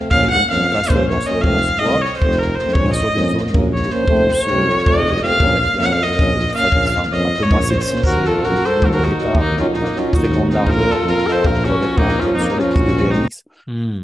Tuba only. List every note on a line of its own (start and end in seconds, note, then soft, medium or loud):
0.11 0.33 A#1 medium
0.51 0.73 F2 medium
0.89 1.19 A#1 medium
1.45 1.66 F1 loud
1.83 2.05 C2 medium
2.23 2.52 F1 medium
2.75 2.97 A#1 medium
3.16 3.37 F2 medium
3.53 3.83 A#1 medium
4.07 4.29 F1 medium
4.49 4.71 C2 medium
4.89 5.18 F1 medium
5.42 5.63 A#1 loud
5.80 6.01 F2 medium
6.20 6.49 A#1 medium
6.72 6.94 A#1 medium
7.11 7.33 F2 loud
7.51 7.80 A#1 medium
8.05 8.26 D#2 medium
8.43 8.55 A#1 medium
8.82 9.11 D#2 medium
9.34 9.56 D#2 medium
9.73 9.85 A#1 medium
10.14 10.68 D#2 medium
10.67 10.88 A#1 loud
11.04 11.17 F2 medium
11.44 11.73 A#1 loud
11.97 12.18 A#1 medium
12.35 12.48 F2 medium
12.75 13.28 A#1 loud